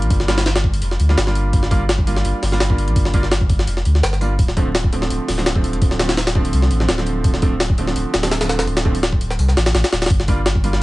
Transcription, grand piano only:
Already playing: G3 A#3 D4 F4
0.28 G3 A#3 D4 F4
1.09 G3 A#3 D4 F4
1.27 G3 A#3 D4 F4
1.71 G3 A#3 D4 F4
2.07 G3 A#3 D4 F4
2.52 G3 A#3 D4 F4
2.70 G3 A#3 D4 F4
3.14 G3 A#3 D4 F4
4.21 G3 A#3 D4 F4
4.57 D3 F3 A3 C4
4.92 D3 F3 A3 C4
5.38 D3 F3 A3 C4
5.56 D3 F3 A3 C4
6.00 D3 F3 A3 C4
6.35 D3 F3 A3 C4
6.80 D3 F3 A3 C4
6.98 D3 F3 A3 C4
7.42 D3 F3 A3 C4
7.78 D3 F3 A3 C4
8.23 D3 F3 A3 C4
8.41 D3 F3 A3 C4
8.85 D3 F3 A3 C4
10.28 G3 A#3 D4 F4
10.64 G3 A#3 D4 F4

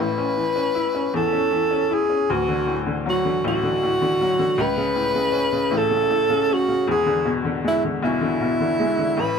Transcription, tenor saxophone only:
0.00 B4
1.16 A4
1.94 G#4
2.32 F#4
3.10 F#4
3.48 F#4
4.62 B4
5.77 A4
6.53 F#4
6.91 G#4
7.68 E4
8.05 E4
9.20 B4

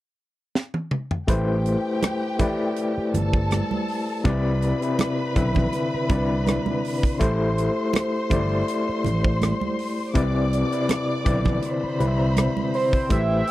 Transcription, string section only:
1.29 G4 G5
3.16 A4 A5
4.25 B4 B5
7.21 C5 C6
10.16 D5 D6
11.64 C5 B5
13.09 E4 C5 G5

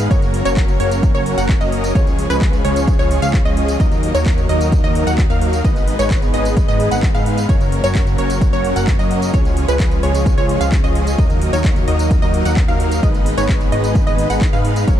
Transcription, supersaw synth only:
0.11 F#3 A#3 C#4 A#4 C#5
0.45 F#3 A#3 C#4 A#4 C#5
0.80 F#3 A#3 C#4 A#4 C#5
1.14 F#3 A#3 C#4 A#4 C#5
1.38 F#3 A#3 C#4 A#4 F#5
1.61 F#3 A#3 C#4 A#4 D#5
1.95 F3 G#3 C#4 G#4 C#5
2.30 F3 G#3 C#4 G#4 B4
2.64 F3 G#3 C#4 G#4 C#5
2.99 F3 G#3 C#4 G#4 C#5
3.22 F3 G#3 C#4 G#4 F5
3.45 F3 G#3 C#4 G#4 D#5
3.80 F#3 A#3 D#4 A#4 D#5
4.15 F#3 A#3 D#4 A#4 C#5
4.49 F#3 A#3 D#4 A#4 D#5
4.84 F#3 A#3 D#4 A#4 D#5
5.07 F#3 A#3 D#4 A#4 F#5
5.30 F#3 A#3 D#4 A#4 F5
5.65 G#3 B3 D#4 B4 D#5
5.99 G#3 B3 D#4 B4 C#5
6.34 G#3 B3 D#4 B4 D#5
6.68 G#3 B3 D#4 B4 D#5
6.91 G#3 B3 D#4 B4 F#5
7.15 G#3 B3 D#4 B4 F5
7.49 F#3 A#3 C#4 A#4 C#5
7.84 F#3 A#3 C#4 A#4 C#5
8.18 F#3 A#3 C#4 A#4 C#5
8.53 F#3 A#3 C#4 A#4 C#5
8.76 F#3 A#3 C#4 A#4 F#5
8.99 F#3 A#3 C#4 A#4 D#5
9.34 F3 G#3 C#4 G#4 C#5
9.68 F3 G#3 C#4 G#4 B4
10.03 F3 G#3 C#4 G#4 C#5
10.38 F3 G#3 C#4 G#4 C#5
10.61 F3 G#3 C#4 G#4 F5
10.84 F3 G#3 C#4 G#4 D#5
11.18 F#3 A#3 D#4 A#4 D#5
11.53 F#3 A#3 D#4 A#4 C#5
11.88 F#3 A#3 D#4 A#4 D#5
12.22 F#3 A#3 D#4 A#4 D#5
12.45 F#3 A#3 D#4 A#4 F#5
12.68 F#3 A#3 D#4 A#4 F5
13.03 G#3 B3 D#4 B4 D#5
13.38 G#3 B3 D#4 B4 C#5
13.72 G#3 B3 D#4 B4 D#5
14.07 G#3 B3 D#4 B4 D#5
14.30 G#3 B3 D#4 B4 F#5
14.53 G#3 B3 D#4 B4 F5
14.88 F#3 A#3 C#4 A#4 C#5

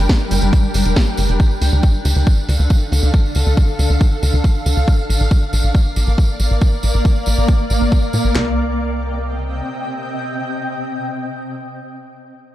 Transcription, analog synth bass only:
0.31 G1
0.42 G1
0.75 G1
0.85 F1
1.18 G1
1.29 F1
1.62 D2
1.73 D2
2.05 D2
2.16 D2
2.49 D2
2.59 D2
2.92 D2
3.03 D2
3.35 D2
3.46 D2
3.79 D2
3.90 D2
4.23 D2
4.33 D2
4.66 D2
4.77 D2
5.09 A#1
5.20 A#1
5.53 A#1
5.64 A#1
5.96 A#1
6.07 A#1
6.40 A#1
6.51 A#1
6.83 A#1
6.94 A#1
7.27 A#1
7.38 A#1
7.70 A#1
7.81 A#1
8.14 A#2
8.24 A#1
8.35 C2

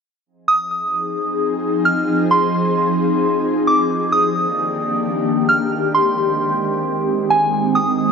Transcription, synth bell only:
0.48 D#6
1.85 F6
2.31 C6
3.67 D6
4.12 D#6
5.49 F6
5.94 C6
7.31 G#5
7.75 D#6

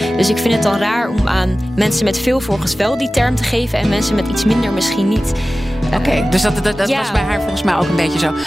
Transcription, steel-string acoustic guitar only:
Already playing: E2 E3 G#3 B3 E4
0.52 E3 G#3 B3 E4
1.18 B2
1.84 F#2
2.50 G#2
3.17 A2
3.83 E3 B3 C#4 E4
4.49 E3 B3 C#4 E4
5.16 E2
5.82 B2
6.49 C#3
7.15 D3
7.81 D3 A3 D4 F#4

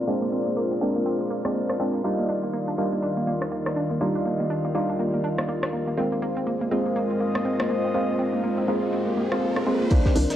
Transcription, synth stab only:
0.07 G#3 A#3 C4 D4
0.81 G#3 A#3 C4 D4
1.45 G#3 A#3 C4 D4
1.80 G#3 A#3 C4 D4
2.04 G3 D4 D#4 F4
2.78 G3 D4 D#4 F4
4.01 G3 D4 D#4 F4
4.75 G3 D4 D#4 F4
5.98 G#3 A#3 C4 F4
6.71 G#3 A#3 C4 F4
7.94 G#3 A#3 C4 F4
8.68 G#3 A#3 C4 F4
9.32 G#3 A#3 C4 F4
9.66 G#3 A#3 C4 F4
9.91 D#3 A#3 C4 D4

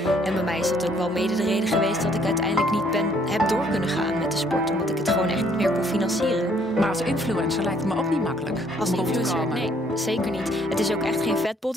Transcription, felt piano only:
0.05 D2 D5
0.34 A2
0.62 F#4 C5
0.89 E4
1.16 F#4
1.44 A4
1.72 A1 E5
2.00 E2
2.28 E4
2.57 D4 C6
2.85 E4
3.13 A4
3.40 C2 A5
3.68 G2
3.97 E4
4.23 D4
4.51 E4 G5
4.79 G4
5.08 C2 E5
5.36 C3
5.63 F4 D5
5.92 E4
6.20 F4 C5
6.49 A4
6.77 A1 B4
7.07 E2
7.35 E4 A4
7.64 D4
7.93 E4
8.22 A4
8.50 A1
8.78 E4 A4
9.06 C4 E4 A4
9.34 E4 A4
9.61 C4 E4 A4
9.89 E4 A4
10.18 C2
10.46 E4 G4
10.73 D4 E4 G4
11.01 E4 G4
11.29 D4 E4 G4

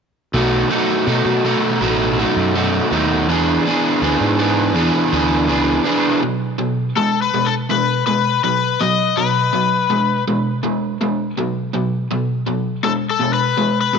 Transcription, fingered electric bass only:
0.34 B1
1.07 B2
1.25 B2
1.81 A1
2.36 F#2
2.91 D#2
3.28 E2
4.02 D2
4.21 G#2
4.75 E2
5.13 D2
5.49 C#2

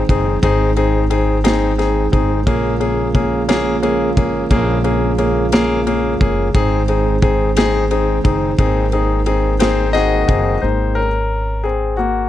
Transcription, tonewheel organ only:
Already playing: D#3 G#3 C4
2.46 C#3 F3 A#3 F4
6.54 D#3 C4
8.59 A#3

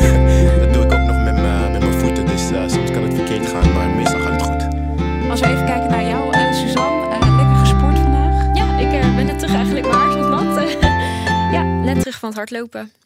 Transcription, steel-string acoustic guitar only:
0.01 C3 F3 C4 F4 A4
0.47 F3 C4 F4 A4
0.69 C4 F4 A4
1.36 F3 C4 F4 A4
1.59 C4 F4 A4
1.80 C3 F3 C4 F4 A4
2.03 C4 F4 A4
2.26 F3 C4 F4 A4
2.49 C4 F4 A4
2.72 C3 F3 C4 F4 A4
3.17 F3 C4 F4 A4
3.40 C4 F4 A4
3.63 D3 F3 C4 D4 A4
4.07 F3 C4 D4 A4
4.30 C4 D4 A4
4.98 F3 C4 D4 A4
5.21 C4 D4 A4
5.45 D3 F3 C4 D4 A4
5.66 C4 D4 A4
5.90 F3 C4 D4 A4
6.13 C4 D4 A4
6.35 D3 F3 C4 D4 A4
6.78 F3 C4 D4 A4
7.24 C3 G3 D4 E4 G4
7.68 G3 D4 E4 G4
7.91 D4 E4 G4
8.58 G3 D4 E4 G4
8.81 D4 E4 G4
9.02 C3 G3 D4 E4 G4
9.24 D4 E4 G4
9.48 G3 D4 E4 G4
9.69 D4 E4 G4
9.92 C3 G3 D4 E4 G4
10.37 G3 D4 E4 G4
10.59 D4 E4 G4
10.82 F3 A3 C4 F4 G4
11.27 A3 C4 F4 G4
11.49 C4 F4 G4
11.95 F3 A3 C4 F4 G4

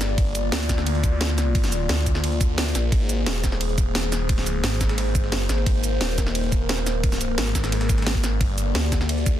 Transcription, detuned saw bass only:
0.01 G1
0.18 G1
0.52 D2
1.89 D2
2.75 A#1
2.92 G#1
3.26 D#1
4.22 D1
4.49 C#1
4.64 G#1
5.24 G1
5.49 G#1
5.66 G#1
6.01 D#1
6.99 C#1
7.21 B0
7.38 G#1
7.55 G#1
8.41 G1
8.75 D2

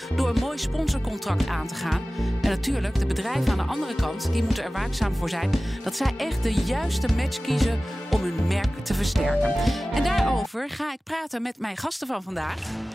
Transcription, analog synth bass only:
0.11 E2
0.63 F#1
0.89 G1
1.29 G2
1.40 A1
2.18 A#1
2.44 A1
2.70 B1
2.96 C2
3.35 C3
3.47 D2
4.25 E2
4.77 F#1
5.02 G1
5.43 G2
5.53 A1
6.31 A#1
6.57 A1
6.83 C#2
7.09 D2
7.50 D3
7.61 D2
8.38 F2
8.90 F#1
9.15 G1
9.55 F1
9.93 G1
10.18 A1

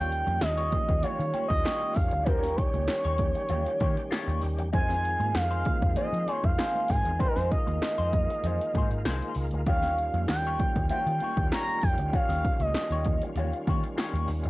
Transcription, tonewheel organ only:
Already playing: D#3 G3 C#4 F4
2.26 G4
4.74 D#3 G#3 C4 F4
7.21 A#3
9.69 G3 C#4

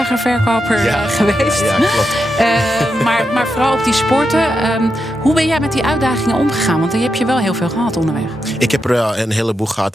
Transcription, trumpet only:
Already playing: F5
0.34 F5
1.05 D5
2.42 C5
2.77 D5
2.93 C5
3.06 D5
3.18 C5
3.29 D5
3.42 C5
3.55 A4
4.20 A#4
4.37 A4
4.56 A#4
4.74 A4
5.63 G4

